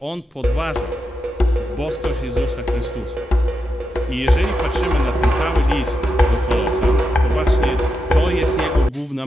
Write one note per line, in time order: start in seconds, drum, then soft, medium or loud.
0.44 cowbell medium
0.44 djembe slap soft
0.44 djembe bass medium
0.60 djembe slap soft
0.76 cowbell soft
0.76 djembe slap medium
0.76 djembe tone medium
0.92 cowbell soft
0.92 djembe slap soft
1.24 cowbell soft
1.40 djembe slap medium
1.40 djembe tone medium
1.40 djembe bass medium
1.56 cowbell soft
1.88 cowbell soft
2.04 cowbell soft
2.04 djembe slap medium
2.04 djembe tone medium
2.36 cowbell medium
2.36 djembe slap soft
2.36 djembe bass medium
2.52 djembe slap soft
2.68 cowbell soft
2.68 djembe slap medium
2.68 djembe tone medium
2.84 cowbell soft
2.84 djembe slap soft
3.17 cowbell soft
3.31 djembe slap medium
3.31 djembe tone medium
3.31 djembe bass medium
3.48 cowbell soft
3.80 cowbell soft
3.96 cowbell soft
3.96 djembe slap medium
3.96 djembe tone medium
4.28 bombo rim medium
4.28 bombo low medium
4.28 cowbell medium
4.28 djembe bass medium
4.36 djembe tone medium
4.44 djembe slap medium
4.52 djembe slap medium
4.59 cowbell soft
4.59 djembe slap medium
4.75 bombo rim medium
4.75 cowbell soft
4.75 djembe tone medium
4.83 djembe slap medium
4.91 bombo rim soft
4.91 djembe slap medium
4.91 djembe tone medium
4.91 djembe bass medium
5.00 djembe slap medium
5.08 cowbell soft
5.08 djembe slap medium
5.15 djembe tone medium
5.23 bombo rim medium
5.23 bombo low medium
5.23 djembe slap medium
5.32 djembe slap medium
5.39 cowbell soft
5.39 djembe slap medium
5.56 bombo rim soft
5.56 djembe slap medium
5.56 djembe bass medium
5.71 bombo rim medium
5.71 cowbell soft
5.87 cowbell soft
5.87 djembe tone medium
6.03 djembe slap medium
6.03 djembe tone medium
6.19 bombo rim medium
6.19 bombo low medium
6.19 cowbell medium
6.19 djembe slap medium
6.19 djembe bass medium
6.51 cowbell soft
6.51 djembe slap medium
6.51 djembe tone medium
6.67 bombo rim medium
6.67 cowbell soft
6.67 djembe tone medium
6.83 bombo rim soft
6.83 djembe tone loud
6.83 djembe tone medium
6.83 djembe bass medium
6.99 cowbell medium
6.99 djembe slap medium
7.16 bombo rim medium
7.16 bombo low medium
7.31 cowbell soft
7.31 djembe tone medium
7.47 bombo rim soft
7.47 djembe slap medium
7.47 djembe tone medium
7.47 djembe bass medium
7.63 bombo rim medium
7.63 cowbell soft
7.63 djembe tone medium
7.79 cowbell soft
7.79 djembe slap medium
7.79 djembe tone medium
7.94 djembe slap medium
8.10 bombo rim medium
8.10 bombo low medium
8.10 cowbell medium
8.10 djembe tone medium
8.10 djembe bass medium
8.27 djembe tone medium
8.42 cowbell soft
8.42 djembe tone medium
8.59 bombo rim medium
8.59 cowbell soft
8.59 djembe slap medium
8.75 bombo rim soft
8.75 djembe tone medium
8.75 djembe bass medium